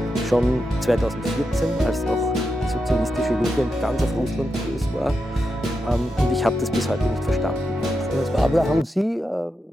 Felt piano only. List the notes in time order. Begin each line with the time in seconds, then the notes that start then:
Already playing: E3 A3 C#4 A4
0.70 E3 A3 C#4
1.24 B3 B4
1.51 C#4 C#5
1.79 F#3 B3 D#4 D#5
2.06 F#4 F#5
2.61 F#4 F#5
2.88 D#4 D#5
3.16 D#4 D#5
3.71 C#4 C#5
3.99 E3 A3 C#4
6.17 F#3 A3 C#4 F#4 F#5
7.00 D#4 D#5
7.27 F#3 A3 C#4 C#5
7.82 C#4 C#5
8.09 B3 B4
8.37 E3 A3 C#4 A4
8.64 A3 A4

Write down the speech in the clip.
Schon 2014, als noch die sozialistische Jugend ganz auf Russlandkurs war. Ähm, und ich habe das bis heute nicht verstanden. Andreas Wabler, haben Sie äh,